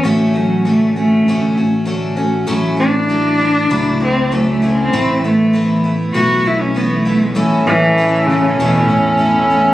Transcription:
X:1
M:4/4
L:1/16
Q:1/4=98
K:A
V:1 name="Harmonium"
z16 | z16 | z16 | [EAca]16 |]
V:2 name="Fiddle"
z16 | z16 | z16 | C16 |]
V:3 name="Twelve-string acoustic guitar"
[A,,D,A,CF]2 [A,CF]2 [D,A,CF]2 [A,CF]2 [A,,D,A,CF]2 [A,CF]2 [D,A,CF]2 [A,CF]2 | [A,,F,A,CE]2 [A,E]2 [F,A,E]2 [A,E]2 [A,,F,A,E]2 [A,E]2 [F,A,CE]2 [A,CE]2 | [A,,E,A,E]2 [A,B,E]2 [E,A,B,E]2 [A,B,E]2 [A,,E,A,B,E]2 [A,B,E]2 [E,A,B,E]2 [A,B,E]2 | [A,,E,A,CE]2 [A,CE]2 [E,A,CE]2 [A,CE]2 [A,,E,A,CE]2 [A,CE]2 [E,A,CE]2 [A,CE]2 |]
V:4 name="Cello"
A,2 F,2 A,2 A,4 z6 | z2 D8 =C2 A, A,2 C- | =C2 A,4 z2 F2 E ^C B, A, A,2 | z2 E,4 C,2 B,,2 A,,4 z2 |]
V:5 name="Fingered electric bass" clef=bass
A,,,8 A,,,8 | A,,,8 C,,8 | A,,,8 B,,,8 | A,,,2 A,,,6 E,,8 |]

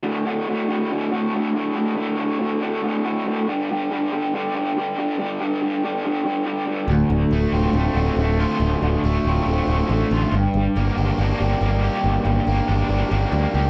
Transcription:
X:1
M:4/4
L:1/8
Q:1/4=140
K:Dm
V:1 name="Overdriven electric guitar"
z8 | z8 | z8 | z8 |
D,,2 A, F C A, D, A, | D,,2 A, F C A, D, A, | G,,2 B, G D B, G, B, | G,,2 B, G D B, G, B, |]
V:2 name="Overdriven electric guitar" clef=bass
[D,,A,,D,] [D,,A,,D,] [D,,A,,D,] [D,,A,,D,] [D,,A,,D,] [D,,A,,D,] [D,,A,,D,] [D,,A,,D,] | [D,,A,,D,] [D,,A,,D,] [D,,A,,D,] [D,,A,,D,] [D,,A,,D,] [D,,A,,D,] [D,,A,,D,] [D,,A,,D,] | [G,,D,G,] [G,,D,G,] [G,,D,G,] [G,,D,G,] [G,,D,G,] [G,,D,G,] [G,,D,G,] [G,,D,G,] | [G,,D,G,] [G,,D,G,] [G,,D,G,] [G,,D,G,] [G,,D,G,] [G,,D,G,] [G,,D,G,] [G,,D,G,] |
D,, D, A, C A, D, A, F | D,, D, A, C A, D, A, F | G,, G, B, D B, G, B, G | G,, G, B, D B, G, B, G |]
V:3 name="Picked electric bass" clef=bass
z8 | z8 | z8 | z8 |
D,,, D,,, D,,, D,,, D,,, D,,, D,,,2 | D,,, D,,, D,,, D,,, D,,, D,,, A,,, A,,, | G,,, G,,, G,,, G,,, G,,, G,,, G,,,2 | G,,, G,,, G,,, G,,, G,,, G,,, D,, ^C,, |]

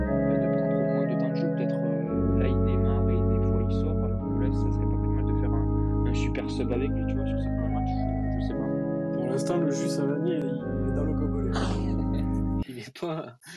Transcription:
X:1
M:4/4
L:1/16
Q:1/4=57
K:C#m
V:1 name="Pipe organ"
[Gce]4 d B c2 [CFA]6 A2 | [CDG]8- [CDG] A ^B c d f e d | [EGc]6 B2 [FG^B]2 G A [^B,DG]4 |]
V:2 name="Pipe organ" clef=bass
[C,E,G,C]8 [F,,,F,,F,A,]8 | [G,,,G,,D,G,]8 [G,,,G,,D,G,^B,]8 | [C,E,G,C]8 [G,,,G,,F,G,^B,]8 |]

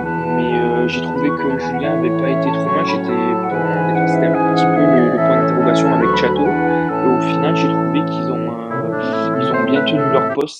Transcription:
X:1
M:4/4
L:1/16
Q:1/4=141
K:A
V:1 name="Flute"
a4 g4- g a b c' b a g f | e2 c2 e2 a2 c'2 b2 a3 f | g a g2 f2 e2 g2 f2 e2 d2 | e2 c2 e2 a2 c' b2 g f2 g2 |
a12 z4 | [K:Am] e16 |]
V:2 name="Oboe"
B2 B2 B2 B2 B2 B2 B2 B2 | c12 A4 | B4 B4 G4 G4 | A4 A4 B4 B4 |
A12- A2 z2 | [K:Am] E2 D2 E2 A2 c2 B2 A3 G |]
V:3 name="Clarinet"
B,2 B,2 B,2 B,2 B,2 B,2 B,2 B,2 | E4 C4 C4 E4 | E4 C8 B,4 | C4 C4 D4 D4 |
C12- C2 z2 | [K:Am] A,4 C12 |]
V:4 name="French horn" clef=bass
E,2 E,2 E,2 E,2 E,2 E,2 E,2 E,2 | E,8 F,8 | E,8 E,4 E,4 | E,4 E,4 F,4 E,4 |
E,12- E,2 z2 | [K:Am] C, E, A, C A, E, C, E, A, C A, E, C, E, A, C |]
V:5 name="Bassoon" clef=bass
E,,4 E,,4 E,,4 E,,4 | A,,16 | G,,16 | A,,8 D,,4 E,,4 |
A,,12- A,,2 z2 | [K:Am] A,,16 |]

